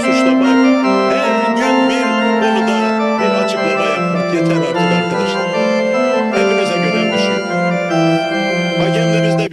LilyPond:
<<
  \new Staff \with { instrumentName = "Pipe organ" } { \time 4/4 \key c \mixolydian \tempo 4 = 76 << { e''8 f''8 e''4 f''4 g''16 f''16 e''16 d''16 | e''2 f''4 d''8 e''8 | f''2 g''2 | } \\ { c''8 bes'16 d''16 c''8 bes'8 a'8 c''16 bes'16 a'4 | b'8 c''16 d''16 e''16 d''16 c''16 b'16 a'8 b'16 c''4~ c''16 | d''4 b'8 c''16 d''16 e''8 c''4. | } >> }
  \new Staff \with { instrumentName = "Pipe organ" } { \clef bass \time 4/4 \key c \mixolydian c'4 g8 a16 bes16 c'8 a4. | g8 g8 f8 e8 f8 g8 a8 b16 a16 | g8 f16 a16 g8 f8 e8 g16 f16 e4 | }
>>